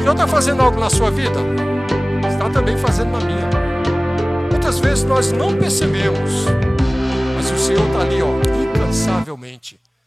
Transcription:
Already playing: fingered electric bass F1, upright piano F3 A4 C5, string section F3 A3 C4
0.28 upright piano C5, closed hi-hat
0.60 fingered electric bass F1, upright piano A4, kick, closed hi-hat
0.92 fingered electric bass G1, string section G3 B3 D4, upright piano G3, kick, closed hi-hat
1.25 upright piano B4, closed hi-hat
1.58 upright piano D5, closed hi-hat
1.89 fingered electric bass G1, upright piano B4, cross-stick, closed hi-hat
2.23 upright piano D5 G5, cross-stick, closed hi-hat
2.56 fingered electric bass G1, upright piano B4, kick, closed hi-hat
2.85 fingered electric bass F1, string section F3 A3 D4, upright piano F3, kick, closed hi-hat
3.20 upright piano F4, closed hi-hat
3.52 upright piano D5, kick, closed hi-hat
3.85 fingered electric bass F1, upright piano F4, cross-stick, closed hi-hat
4.18 upright piano A4, closed hi-hat
4.51 fingered electric bass F1, upright piano F4, kick, closed hi-hat
4.82 fingered electric bass G1, string section E3 G3 C4, upright piano G3, kick, closed hi-hat
5.16 upright piano G4, closed hi-hat
5.49 upright piano G3, closed hi-hat
5.81 fingered electric bass G1, string section D3 G3 B3, upright piano G3, snare, closed hi-hat
6.00 snare
6.14 upright piano G4, closed hi-hat
6.46 fingered electric bass B1, upright piano D5, closed hi-hat, mid tom
6.62 floor tom
6.79 fingered electric bass C2, upright piano C3, string section C3 C4 E4 G4, kick, crash, ride
7.12 upright piano G3, ride
7.44 upright piano G4, ride
7.75 fingered electric bass C2, upright piano E4, snare, ride
8.10 upright piano G3, ride
8.41 fingered electric bass G1, upright piano G4, kick, ride
8.74 fingered electric bass A1, string section A3 C4, upright piano A3, kick, ride
9.08 upright piano E4, ride

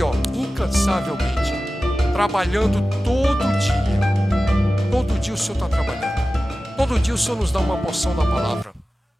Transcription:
0.12 nylon-string guitar C3 G3 C4 E4, kick, cross-stick, ride
0.43 cross-stick, ride
0.58 nylon-string guitar G3 C4 E4, kick, ride
0.74 nylon-string guitar G3, mandolin D5, kick, ride
0.90 nylon-string guitar C3, mandolin E5, cross-stick
1.05 nylon-string guitar G3 C4 E4, ride
1.20 mandolin F5, kick, cross-stick, ride
1.37 nylon-string guitar D3 C4 F4 A4, mandolin E5, kick, ride
1.53 cross-stick
1.67 ride
1.80 nylon-string guitar D3 C4 F4 A4, mandolin D5, kick, ride
1.99 nylon-string guitar A2 D3, mandolin F5, kick, cross-stick, ride
2.16 nylon-string guitar C4 F4 A4
2.29 cross-stick, ride
2.44 kick, ride
2.61 nylon-string guitar G2 G3 B3 D4 A4, kick, cross-stick, ride
2.92 cross-stick, ride
3.06 nylon-string guitar B3 D4 A4, kick, ride
3.23 nylon-string guitar D3, mandolin D5, kick, ride
3.40 nylon-string guitar G2, mandolin E5, cross-stick
3.53 nylon-string guitar B3 D4 A4, ride
3.68 mandolin F5, kick, cross-stick, ride
3.85 nylon-string guitar G2 F3 A#3 D4, kick, ride
4.01 mandolin G5, cross-stick
4.16 ride
4.29 nylon-string guitar G2 F3 A#3 D4, mandolin E5, kick, ride
4.47 nylon-string guitar G2 D3, mandolin D5, kick, cross-stick, ride
4.63 nylon-string guitar F3 A#3 D4
4.78 cross-stick, ride
4.92 kick, ride
5.09 nylon-string guitar A2 E3 A3 C#4, kick, cross-stick, ride
5.40 cross-stick, ride
5.54 nylon-string guitar E3 A3 C#4, kick, ride
5.71 nylon-string guitar E3, mandolin E5, kick, ride
5.87 nylon-string guitar A2, mandolin F5, cross-stick
6.02 nylon-string guitar E3 A3 C#4, mandolin G5, ride
6.17 kick, cross-stick, ride
6.34 nylon-string guitar A2 E3 A3 C#4, mandolin E5, kick, ride
6.50 cross-stick
6.65 ride
6.78 nylon-string guitar A2 E3 A3 C#4, kick, ride
6.96 nylon-string guitar A2 E3, kick, cross-stick, ride
7.13 nylon-string guitar E3 A3 C#4
7.26 cross-stick, ride
7.41 kick, ride
7.58 nylon-string guitar D3 F3 A3 E4, cavaquinho F4 A4 D5 E5, kick, cross-stick, ride
7.74 cavaquinho A4 D5 E5
7.88 cross-stick, ride
8.03 nylon-string guitar F3 A3 E4, cavaquinho A4 D5 E5, kick, ride
8.20 nylon-string guitar A2, mandolin D5, muted cavaquinho stroke, kick, ride
8.36 nylon-string guitar G#2, cavaquinho A4 D5 E5, mandolin E5, cross-stick
8.50 nylon-string guitar F3 A3 E4, cavaquinho F4 A4 D5 E5, ride

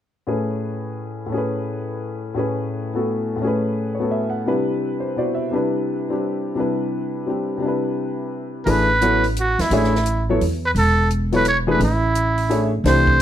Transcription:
0.27 grand piano A2 A3 C#4 G#4 B4
1.26 grand piano A2 A3
1.32 grand piano C#4 G#4
1.38 grand piano B4
2.34 grand piano A2 A3 C#4 G#4
2.39 grand piano B4
2.94 grand piano A3 B3 F#4 A4
3.36 grand piano A2 A3
3.42 grand piano C#4 G#4
3.47 grand piano B4
3.95 grand piano C#5
3.99 grand piano A3 B3 F#4 A4
4.11 grand piano E5
4.30 grand piano F#5
4.46 grand piano C3 G3 D4 E4 B4
5.00 grand piano C5
5.16 grand piano B2 E4 F#4 C5 D5
5.35 grand piano E5
5.51 grand piano C3 G3 D4 E4
5.55 grand piano B4
6.09 grand piano G3 C4 D4 G4
6.55 grand piano C3 G3 D4 E4
6.60 grand piano B4
7.26 grand piano G3 C4 D4 G4
7.57 grand piano C3 G3
7.62 grand piano D4 E4
7.68 grand piano B4
8.65 upright bass A1, grand piano E3 A3 D4 G#4 B4, muted trumpet A#4, open hi-hat
8.71 muted trumpet B4
9.01 grand piano F#3 B3 E4 A4 C#5, closed hi-hat
9.24 open hi-hat
9.37 muted trumpet F#4, closed hi-hat
9.59 upright bass E2, muted trumpet E4, snare, open hi-hat
9.70 upright bass A1, grand piano A3 D4 G#4 C#5 E5, open hi-hat
9.76 muted trumpet E4
9.84 snare
9.95 snare
10.06 closed hi-hat
10.29 grand piano F#3 B3 E4 A4 C#5
10.41 upright bass E2, open hi-hat
10.66 muted trumpet B4
10.75 upright bass E1, muted trumpet A4, open hi-hat
11.11 closed hi-hat
11.32 grand piano F#3 B3 E4 A4 C#5, muted trumpet B4, open hi-hat
11.45 muted trumpet C#5, closed hi-hat
11.67 grand piano E3 A3 D4 G#4 B4, muted trumpet B4
11.80 upright bass A1, muted trumpet E4, open hi-hat
12.15 closed hi-hat
12.38 open hi-hat
12.49 grand piano A3 D4 G#4 C#5 E5, open hi-hat
12.84 upright bass C2, grand piano E3 A3 D4 G4 C5, muted trumpet C5, snare, open hi-hat
13.07 kick

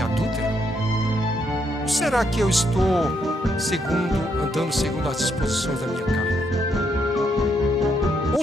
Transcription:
Already playing: violin section F4 C5 A5
0.09 double bass section A1, cello section A2, violin section E5
0.33 viola section A3 C4, violin section E4 A4
0.75 double bass section A1, cello section A2, violin section C6
0.98 viola section A3 C4, violin section E4 A4
1.19 violin section A5
1.42 double bass section D2, cello section D3, viola section A3 D4, violin section D4 A4 F#5
1.64 viola section A3 D4, violin section D4 A4
1.87 violin section F#5
2.09 double bass section A#1, cello section A#2, viola section G#3 D4, violin section F4 A#4 F5, flute section C6
2.33 viola section G#3 D4, violin section F4 A#4
2.55 flute section E6
2.77 cello section D#2, double bass section D#2, viola section G3, french horn section G4, violin section G4 A#4, flute section D#6, concert bass drum, snare, crash
3.00 cello section D#2, double bass section D#2, viola section D#3, snare
3.21 trombone section G3 D#4, snare
3.44 cello section D#2, double bass section D#2, viola section G3, flute section G6, concert bass drum, snare
3.66 double bass section D#2, cello section D#2, viola section D#3, snare
3.87 cello section D#2, double bass section D#2, viola section D#3, trombone section G3 D#4, flute section F6, snare
4.08 cello section C2, double bass section C2, viola section G3, french horn section G4, violin section C5, flute section E6, concert bass drum, snare
4.32 double bass section C2, cello section C2, viola section C3
4.52 trombone section G3 C4, flute section C6, snare
4.76 cello section C2, double bass section C2, viola section G3, flute section E6, concert bass drum, snare
4.97 cello section C2, double bass section C2, viola section C3
5.18 cello section C2, double bass section C2, viola section E3, trombone section G3 C4, flute section G6, snare
5.40 double bass section F1, cello section F2, viola section A3, violin section F4, french horn section A4, flute section F6, concert bass drum, snare
5.64 double bass section F1, cello section F2, viola section C3, french horn section A#4, snare
5.86 trombone section F3 A3, french horn section A4, snare
6.06 double bass section F1, cello section F2, viola section A3, flute section A6, concert bass drum, snare
6.29 double bass section F1, cello section F2, viola section C3, snare
6.50 double bass section F1, cello section F2, viola section F3, trombone section F3 A3, flute section G6, snare
6.71 double bass section C#2, cello section C#2, viola section G#3, french horn section G#4, violin section C#5, flute section F6, concert bass drum, snare
6.94 double bass section C#2, cello section C#2, viola section C#3
7.15 trombone section C#3 G#3, flute section C#6, snare
7.36 double bass section C#2, cello section C#2, viola section G#3, flute section C#6, concert bass drum, snare
7.59 cello section C#2, double bass section C#2, viola section C#3
7.81 cello section C#2, double bass section C#2, trombone section C#3 G#3, viola section F3, snare
8.01 cello section D#2, double bass section D#2, trombone section D#3 G3, viola section G3, violin section G4 A#4, french horn section G4, flute section D#6, concert bass drum, snare, crash
8.24 cello section D#2, double bass section D#2, viola section D#3, french horn section G#4, snare

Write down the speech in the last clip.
adúltera? Ou será que eu estou segundo andando segundo as disposições da minha carne? Ou